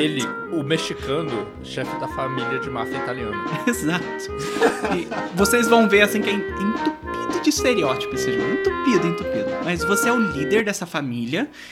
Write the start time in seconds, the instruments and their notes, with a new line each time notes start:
Already playing: tuba G1, clarinet G4
0.17 accordion G3 C4 E4, clarinet A#4
0.44 tuba G2, clarinet G#4
0.73 accordion G3 C4 E4
1.00 tuba F1, clarinet G#4, kick
1.27 accordion G#3 C4 F4, snare
1.55 tuba C2, kick
1.83 accordion G#3 C4 F4, clarinet D#4, snare
2.10 tuba A#1, clarinet F4, kick
2.37 accordion A#3 C#4 F4, clarinet A#4, snare
2.64 tuba F2, clarinet G#4, kick
2.78 clarinet G4
2.92 accordion A#3 C#4 F4, snare
3.18 tuba D#2, clarinet G#4, kick
3.32 clarinet F4
3.46 accordion G#3 A#3 D#4, snare
3.73 tuba D#2, clarinet G4, kick
4.00 accordion G3 A#3 D#4, snare
4.28 tuba G#1, clarinet G#4, kick
4.56 accordion G#3 C4 D#4, snare
4.84 tuba D#2, kick, snare
5.11 accordion G#3 C4 D#4, snare
5.25 snare
5.38 tuba D#2, clarinet A#4, kick
5.66 accordion G3 A#3 D#4, snare
5.94 tuba A#1, clarinet G4, kick
6.08 snare
6.21 accordion G3 A#3 D#4, snare
6.48 tuba D#2, clarinet F4, kick
6.75 accordion G3 A#3 D#4, clarinet D#4, snare
7.02 tuba A#1, clarinet F4, kick
7.29 accordion G3 A#3 D#4, snare
7.57 tuba F2, clarinet G#4, kick
7.83 accordion G#3 C4 F4, snare
8.11 tuba C2, clarinet G4, kick
8.38 accordion G#3 C4 F4, snare
8.66 tuba F2, clarinet F4, kick
8.93 accordion G#3 C4 F4, snare
8.97 clarinet G#4
9.19 tuba F2, kick, snare
9.23 clarinet C5
9.33 snare
9.47 accordion G#3 C4 F4, snare
9.61 snare
9.75 tuba A#1, kick
9.80 clarinet A#4
9.89 snare
10.03 accordion A#3 D4 F4, snare
10.30 tuba F2, kick
10.35 clarinet G4
10.57 accordion A#3 D4, snare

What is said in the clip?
Ele, o mexicano, chefe da família de máfia italiana. Exato. E vocês vão ver assim que é entupido de estereótipo esse jogo. Entupido, entupido. Mas você é o líder dessa família